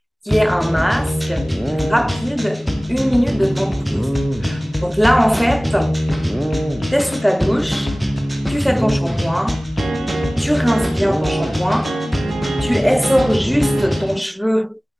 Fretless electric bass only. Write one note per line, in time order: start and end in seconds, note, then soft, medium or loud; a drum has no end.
0.31 0.45 D#2 medium
0.49 muted fretless electric bass stroke soft
0.61 0.75 D#2 medium
0.91 1.66 D#2 medium
1.66 2.10 D#3 medium
2.10 2.35 D#2 medium
2.68 2.82 C#2 medium
2.84 muted fretless electric bass stroke soft
2.98 3.12 C#2 medium
3.27 4.02 C#2 medium
4.02 4.45 C#3 medium
4.45 4.71 C#2 medium
5.04 5.19 D#2 medium
5.21 muted fretless electric bass stroke soft
5.33 5.48 D#2 medium
5.64 6.39 D#2 medium
6.39 6.82 D#3 medium
6.82 7.08 D#2 medium
7.41 7.55 C#2 medium
7.58 muted fretless electric bass stroke soft
7.71 7.86 C#2 medium
8.02 8.78 C#2 medium
8.78 9.19 C#3 medium
9.19 9.45 C#2 medium
9.78 9.93 D#2 medium
9.96 muted fretless electric bass stroke soft
10.08 10.22 D#2 medium
10.36 11.13 D#2 medium
11.13 11.55 D#3 medium
11.55 11.81 D#2 medium
12.12 12.28 C#2 medium
12.30 muted fretless electric bass stroke soft
12.43 12.57 C#2 medium
12.72 13.49 C#2 medium
13.49 13.91 C#3 medium
13.91 14.17 C#2 medium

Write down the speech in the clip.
qui est un masque rapide, une minute de temps de pause. Donc là, en fait, tu es sous ta douche, tu fais ton shampoing, tu rinces bien ton shampoing, tu essores juste ton cheveu,